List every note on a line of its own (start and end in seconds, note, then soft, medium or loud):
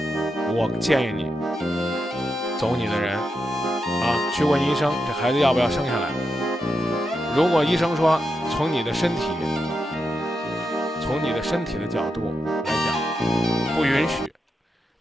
0.00 0.29 D#2 medium
0.00 1.05 D#5 loud
0.12 0.28 G3 medium
0.12 0.28 A#3 medium
0.12 0.29 D#4 medium
0.12 0.29 G4 medium
0.34 0.50 G3 medium
0.34 0.50 A#3 medium
0.34 0.51 D#4 medium
0.34 0.51 G4 medium
0.56 0.87 A#1 loud
0.85 1.01 G3 medium
0.85 1.01 A#3 medium
0.85 1.02 D#4 medium
0.85 1.02 G4 medium
1.10 1.40 D#2 medium
1.39 1.54 G3 medium
1.39 1.54 A#3 medium
1.39 1.54 D#4 medium
1.39 1.55 G4 medium
1.54 1.63 D#4 medium
1.54 1.62 G5 medium
1.60 1.91 F2 loud
1.60 2.14 C4 loud
1.60 2.13 F5 loud
1.90 2.05 G#3 medium
1.90 2.05 C4 soft
1.90 2.06 F4 medium
1.90 2.06 G#4 medium
2.11 2.29 C2 medium
2.11 2.64 C4 medium
2.11 2.62 G5 loud
2.41 2.56 G#3 medium
2.41 2.57 C4 medium
2.41 2.57 F4 medium
2.41 2.57 G#4 medium
2.60 3.05 F2 medium
2.60 2.87 F4 medium
2.60 2.85 G#5 medium
2.86 3.04 G#3 medium
2.86 3.04 C4 medium
2.86 2.98 F4 medium
2.86 2.97 G#5 loud
2.91 3.05 F4 soft
2.91 3.05 G#4 medium
3.10 3.26 G#3 medium
3.10 3.26 C4 medium
3.10 3.35 D#4 medium
3.10 3.27 F4 medium
3.10 3.27 G#4 medium
3.10 3.31 G5 medium
3.30 3.83 F4 medium
3.30 3.84 G#5 loud
3.35 3.65 C2 medium
3.62 3.77 G#3 medium
3.62 3.77 C4 medium
3.62 3.78 F4 medium
3.62 3.78 G#4 medium
3.83 4.16 F2 loud
3.83 4.29 F4 loud
3.83 4.29 A#5 loud
4.12 4.28 G#3 medium
4.12 4.29 C4 medium
4.12 4.29 F4 medium
4.12 4.29 G#4 medium
4.27 4.37 G4 medium
4.27 4.37 A#5 medium
4.35 4.68 F2 loud
4.35 4.88 F4 loud
4.35 4.84 G#5 loud
4.64 4.80 G#3 soft
4.64 4.80 C4 soft
4.64 4.81 F4 medium
4.64 4.81 G#4 medium
4.84 5.40 G#5 loud
4.88 5.05 C2 medium
4.88 5.42 F4 medium
5.15 5.32 G#3 medium
5.15 5.32 C4 soft
5.15 5.32 F4 soft
5.15 5.33 G#4 medium
5.38 5.81 F2 medium
5.38 5.89 C4 medium
5.38 5.91 G5 loud
5.65 5.80 G#3 medium
5.65 5.80 C4 medium
5.65 5.81 F4 soft
5.65 5.81 G#4 medium
5.87 6.03 G#3 medium
5.87 6.03 C4 medium
5.87 6.12 D4 medium
5.87 6.03 F4 medium
5.87 6.04 G#4 medium
5.87 6.10 F5 medium
6.09 6.40 C2 medium
6.09 6.62 C4 medium
6.09 6.61 D#5 loud
6.38 6.54 G#3 medium
6.38 6.54 C4 medium
6.38 6.54 F4 medium
6.38 6.55 G#4 medium
6.61 6.92 A#1 loud
6.61 7.17 G#3 medium
6.61 7.14 D5 loud
6.89 7.05 G#3 medium
6.89 7.06 C4 medium
6.89 7.06 F4 medium
6.89 7.06 G#4 medium
7.13 7.44 D#2 medium
7.13 7.68 A#3 loud
7.13 7.69 F5 loud
7.41 7.57 G3 medium
7.41 7.57 A#3 soft
7.41 7.57 D#4 medium
7.41 7.57 G4 medium
7.63 7.80 A#1 loud
7.63 7.87 D#4 medium
7.67 7.86 G5 loud
7.85 8.05 F4 medium
7.85 8.03 G#5 medium
7.92 8.09 G3 medium
7.92 8.09 A#3 soft
7.92 8.09 D#4 medium
7.92 8.10 G4 medium
8.02 8.17 D#4 medium
8.02 8.17 G5 loud
8.15 8.58 D#2 medium
8.15 8.41 D#4 medium
8.15 8.41 G#5 loud
8.41 8.57 G3 medium
8.41 8.57 A#3 medium
8.41 8.57 D#4 medium
8.41 8.64 F4 medium
8.41 8.58 G4 medium
8.41 8.63 G#5 medium
8.64 8.79 G3 medium
8.64 8.80 A#3 medium
8.64 8.80 D#4 medium
8.64 8.87 D#4 medium
8.64 8.80 G4 medium
8.64 8.85 G5 medium
8.86 9.17 A#1 medium
8.86 9.03 D#4 medium
8.86 9.03 G#5 medium
9.01 9.39 D#4 medium
9.01 9.39 G5 medium
9.15 9.31 G3 medium
9.15 9.31 A#3 medium
9.15 9.32 D#4 medium
9.15 9.32 G4 medium
9.38 9.69 D#2 loud
9.38 9.58 D#4 medium
9.38 9.58 G5 loud
9.56 9.63 D4 medium
9.56 9.66 F5 loud
9.62 9.73 D#4 medium
9.62 9.72 G5 medium
9.66 9.83 G3 medium
9.66 9.83 A#3 medium
9.66 9.83 D#4 medium
9.66 9.83 G4 medium
9.70 9.94 D4 medium
9.70 9.95 F5 medium
9.90 10.21 D#2 medium
9.90 12.16 A#3 medium
9.90 12.17 D#5 loud
10.18 10.34 G3 medium
10.18 10.35 A#3 medium
10.18 10.35 D#4 soft
10.18 10.35 G4 medium
10.44 10.60 A#1 medium
10.70 10.86 G3 medium
10.70 10.86 A#3 medium
10.70 10.86 D#4 medium
10.70 10.87 G4 medium
10.96 11.37 D#2 medium
11.20 11.35 G3 medium
11.20 11.35 A#3 medium
11.20 11.35 D#4 medium
11.20 11.36 G4 medium
11.43 11.57 G3 medium
11.43 11.58 A#3 medium
11.43 11.58 D#4 medium
11.43 11.58 G4 medium
11.65 11.95 A#1 medium
11.92 12.08 G3 medium
11.92 12.08 A#3 medium
11.92 12.09 D#4 medium
11.92 12.09 G4 medium
12.16 12.46 D#2 medium
12.44 12.60 G3 medium
12.44 12.60 A#3 medium
12.44 12.60 D#4 medium
12.44 12.60 G4 medium
12.66 12.98 D#2 medium
12.66 12.97 G4 loud
12.66 12.95 A#5 loud
12.94 13.11 D#3 medium
12.94 13.11 G3 soft
12.94 13.12 A#3 medium
12.94 13.12 D#4 medium
12.94 13.16 F4 loud
12.94 13.12 G4 medium
12.94 13.17 G#5 loud
13.16 13.72 A#1 loud
13.16 13.45 D#4 loud
13.16 13.46 G#5 loud
13.44 13.62 D#3 medium
13.44 13.62 G3 medium
13.44 13.63 A#3 medium
13.44 13.70 D#4 medium
13.44 13.63 D#4 medium
13.44 13.63 G4 medium
13.44 13.70 G5 loud
13.68 14.12 D#2 loud
13.68 13.97 A#3 medium
13.68 13.96 F5 loud
13.93 14.10 D#3 medium
13.93 14.10 G3 medium
13.93 14.10 A#3 medium
13.93 14.15 C4 medium
13.93 14.11 D#4 medium
13.93 14.11 G4 medium
13.93 14.13 D#5 loud
14.12 14.20 F4 medium
14.12 14.20 G#5 medium
14.17 14.26 D#3 medium
14.17 14.26 G3 medium
14.17 14.26 A#3 medium
14.17 14.26 D#4 medium
14.17 14.26 G4 medium
14.17 14.26 G5 medium